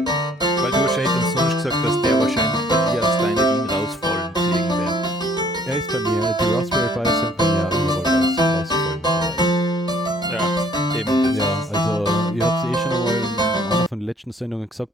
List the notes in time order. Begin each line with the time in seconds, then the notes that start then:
Already playing: E5
0.06 D3 A#4
0.41 F3 A4 F5
0.57 G4
0.72 G3 A4 E5
0.88 C5
1.05 F3 A#4 D5
1.21 A4
1.37 E3 G4 E5
1.70 D3 F5
1.87 F4
2.04 C3 E4 G5
2.20 D4
2.37 D3 A3 F5
2.54 A#3
2.70 E3 C4 E5
2.86 D4
3.02 F3 E4 D5
3.19 F4
3.37 C3 G4 E5
3.69 D3 F5
4.03 E3 G5
4.35 F3 F4 A5
4.52 E4
4.70 D4
4.87 E4
5.04 F4
5.21 G4
5.37 A4
5.55 A#4
5.71 A4
5.89 G4
6.05 F4
6.22 E4
6.39 F3 F4 A5
6.71 G3 E4 G5
7.05 A3 D4 F5
7.39 E3 E4 C5
7.71 D3 F4
7.88 D5
8.05 C3 G4 E5
8.22 F5
8.37 E3 E4 G5
8.70 D3 G4
9.04 E3 C5
9.21 A#4
9.38 F3 A4 A5
9.88 D5
10.05 E5
10.22 F5
10.39 F3 C5
10.57 D5
10.73 D3 E5
10.90 F5
11.07 C3 A5
11.24 G5
11.40 D3 F5
11.74 E3 E5
12.06 F3 D5
12.41 E3 E5
12.74 C5
12.91 F3
13.06 G3 A#4
13.23 A#3
13.38 A3 C5
13.54 G3
13.71 F3 D5